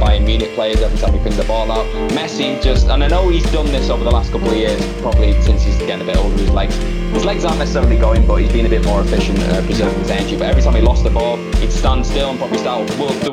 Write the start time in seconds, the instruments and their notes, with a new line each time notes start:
Already playing: 808-style bass A1
0.04 reed electric piano A3 D#4 G4, music box G4, kick, ride
0.09 reed electric piano C5
0.26 ride
0.40 music box A4, ride
0.73 808-style bass D#1, snare, ride
0.95 snare
1.06 reed electric piano A3 D#4 G4 C5, music box G4, kick, ride
1.30 snare
1.41 ride
1.75 music box A4, ride
1.94 reed electric piano A3 D#4 G4 A4
2.09 snare, ride
2.41 reed electric piano A3 D#4 G4 D#5, music box D5, ride
2.63 808-style bass D#1, ride
2.74 808-style bass G1, analog synth pad F3 F4, reed electric piano G3 D4 F4, music box G4, kick, ride
2.79 reed electric piano A#4
3.09 music box A#4, ride
3.44 snare, ride
3.65 snare
3.76 reed electric piano G3 D4 F4 A#4, music box G4, ride
4.11 kick, ride
4.42 reed electric piano G3 D4 F4, music box A#4, ride
4.47 reed electric piano A#4, snare
4.67 snare
4.78 snare, ride
4.99 ride
5.12 808-style bass A1, music box D5, ride
5.32 ride
5.45 reed electric piano A3 D#4 G4, music box G4, kick, ride
5.49 reed electric piano C5
5.66 ride
5.80 music box A4, ride
6.14 808-style bass D#1, snare, ride
6.36 snare
6.46 reed electric piano A3 D#4 G4 C5, music box G4, kick, ride
6.69 snare
6.81 ride
7.13 reed electric piano A3 D#4 G4, music box A4, ride
7.17 reed electric piano C5
7.48 808-style bass A1, snare, ride
7.82 808-style bass A1, music box D5, ride
8.03 ride
8.13 808-style bass G1, reed electric piano G3 D4 F4, music box G4, kick, ride
8.18 reed electric piano A#4
8.50 music box A#4, ride
8.83 snare, ride
9.06 snare
9.16 reed electric piano G3 D4 F4 A#4, music box G4, snare, ride
9.36 snare, ride
9.51 snare, ride
9.71 snare, ride
9.82 reed electric piano G3 D4 F4, music box A#4, ride
9.87 reed electric piano A#4, snare
10.06 snare
10.18 snare, ride
10.39 ride
10.52 808-style bass A1, music box D5, ride
10.72 ride
10.83 reed electric piano A3 D#4 G4, music box G4, kick, ride
10.87 reed electric piano C5
11.07 ride
11.19 music box A4, ride
11.52 808-style bass D#1, snare, ride
11.75 snare
11.85 reed electric piano A3 D#4 G4 C5, music box G4, kick, ride
12.09 snare
12.20 ride
12.52 reed electric piano A3 D#4 G4, music box A4, ride
12.56 reed electric piano C5
12.88 snare, ride
13.08 snare, ride
13.21 music box D5, snare, ride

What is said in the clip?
Bayern Munich players every time he pinged the ball out. Messi just, and I know he's done this over the last couple of years, probably since he's getting a bit older. His legs, his legs aren't necessarily going, but he's been a bit more efficient, uh, preserving mm. his energy. But every time he lost the ball, he'd stand still and probably start. Well, there